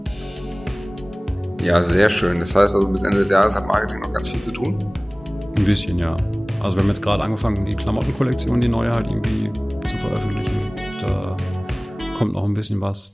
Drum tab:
CC |x---------------|----------------|----------------|----------------|
HH |xxxxxxxxxxxxxxxx|xxxxxxxxxxxxxxxx|xxxxxxxxxxxxxxxx|xxxxxxxxxxxxxxxx|
SD |----o-----o-o---|----o-------o---|----o-----o-o---|----o-------o---|
BD |o---o---o---o---|o---o---o---o---|o---o---o---o---|o---o---o---o---|

CC |----------------|
HH |xxxxxxxxxxxxxxxx|
SD |----o-----o-o---|
BD |o---o---o---o---|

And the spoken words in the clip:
ja, sehr schön. Das heißt also, bis Ende des Jahres hat Marketing noch ganz viel zu tun? Ein bisschen, ja. Also wir haben jetzt gerade angefangen, die Klamottenkollektion, die neue halt irgendwie zu veröffentlichen. Da kommt noch ein bisschen was.